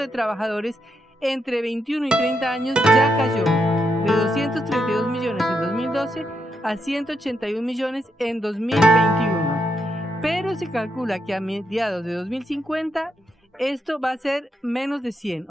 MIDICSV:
0, 0, Header, 1, 3, 480
1, 0, Start_track
1, 0, Tempo, 500000
1, 13190, End_track
2, 0, Start_track
2, 0, Title_t, "Koto"
2, 0, Program_c, 0, 107
2, 2026, Note_on_c, 0, 76, 83
2, 2648, Note_on_c, 0, 71, 59
2, 2748, Note_on_c, 0, 69, 72
2, 3460, Note_off_c, 0, 76, 0
2, 4353, Note_off_c, 0, 71, 0
2, 7126, Note_off_c, 0, 69, 0
2, 8467, Note_on_c, 0, 69, 67
2, 12338, Note_off_c, 0, 69, 0
2, 13190, End_track
3, 0, Start_track
3, 0, Title_t, "Koto"
3, 0, Program_c, 1, 107
3, 0, Note_on_c, 1, 71, 44
3, 552, Note_off_c, 1, 71, 0
3, 2727, Note_on_c, 1, 45, 54
3, 3320, Note_on_c, 1, 52, 41
3, 3917, Note_on_c, 1, 57, 40
3, 4527, Note_on_c, 1, 59, 44
3, 5180, Note_on_c, 1, 64, 39
3, 5829, Note_off_c, 1, 52, 0
3, 5972, Note_off_c, 1, 45, 0
3, 6546, Note_off_c, 1, 57, 0
3, 7307, Note_off_c, 1, 59, 0
3, 8035, Note_off_c, 1, 64, 0
3, 8367, Note_on_c, 1, 45, 44
3, 8414, Note_on_c, 1, 52, 47
3, 8465, Note_on_c, 1, 57, 51
3, 12277, Note_off_c, 1, 45, 0
3, 12323, Note_off_c, 1, 52, 0
3, 12374, Note_off_c, 1, 57, 0
3, 13190, End_track
0, 0, End_of_file